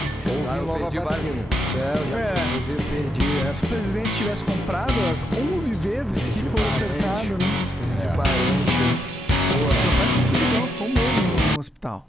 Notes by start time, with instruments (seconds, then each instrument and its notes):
0.04 picked electric bass D1
0.25 picked electric bass B1, snare, open hi-hat
0.47 picked electric bass D1
0.67 picked electric bass D1, open hi-hat
0.89 picked electric bass D1
1.09 picked electric bass D1, snare, open hi-hat
1.31 picked electric bass B0
1.51 picked electric bass B0, overdriven electric guitar B1 F#2 B2, kick, open hi-hat
1.72 picked electric bass B0
1.94 picked electric bass A1, snare, open hi-hat
2.15 picked electric bass B0
2.35 picked electric bass E1, overdriven electric guitar E2 B2 E3, open hi-hat
2.57 picked electric bass E1
2.78 picked electric bass E1, snare, open hi-hat
2.98 picked electric bass G#1
3.20 picked electric bass F#1, overdriven electric guitar F#2 C#3 F#3, kick, open hi-hat
3.41 picked electric bass F#1
3.62 picked electric bass E2, snare, open hi-hat
3.84 picked electric bass A#1
4.04 picked electric bass A1, overdriven electric guitar A2 E3 A3, open hi-hat
4.25 picked electric bass A1
4.47 picked electric bass A1, snare, open hi-hat
4.68 picked electric bass F#1, snare
4.88 picked electric bass E1, overdriven electric guitar E2 B2 E3, kick, open hi-hat
5.10 picked electric bass E1
5.30 picked electric bass C#2, snare, open hi-hat
5.52 picked electric bass E1
5.73 picked electric bass E1, open hi-hat
5.94 picked electric bass E1
6.15 picked electric bass E1, snare, open hi-hat
6.35 picked electric bass D#1
6.57 picked electric bass D1, overdriven electric guitar D2 A2 D3, kick, open hi-hat
6.78 picked electric bass D1
6.99 picked electric bass B1, snare, open hi-hat
7.21 picked electric bass D1
7.40 picked electric bass F#1, overdriven electric guitar F#2 C#3 F#3, open hi-hat
7.62 picked electric bass F#1
7.83 picked electric bass F#1, high tom
8.03 picked electric bass E1, mid tom
8.15 floor tom
8.25 picked electric bass B0, overdriven electric guitar B1 F#2 B2, analog synth pad B3 F#4 C#5, kick, crash
8.46 picked electric bass B0, overdriven electric guitar B1 F#2, crash
8.66 picked electric bass E1, overdriven electric guitar E2 B2 E3, snare, crash
8.88 crash
9.08 crash
9.29 picked electric bass F#1, overdriven electric guitar F#2 C#3 F#3, kick, crash
9.49 picked electric bass B0, overdriven electric guitar B1 F#2, snare, crash
9.70 picked electric bass D1, overdriven electric guitar D2 A2 D3, kick, crash
9.92 picked electric bass B0, overdriven electric guitar B1 F#2 B2, kick, crash
10.13 picked electric bass B0, overdriven electric guitar B1 F#2, crash
10.34 picked electric bass E1, overdriven electric guitar E2 B2 E3, snare, crash
10.55 crash
10.75 crash
10.95 picked electric bass F#1, overdriven electric guitar F#2 C#3 F#3, kick, crash
11.16 picked electric bass B0, overdriven electric guitar B1 F#2, snare, crash
11.37 picked electric bass D1, overdriven electric guitar D2 A2 D3, kick, crash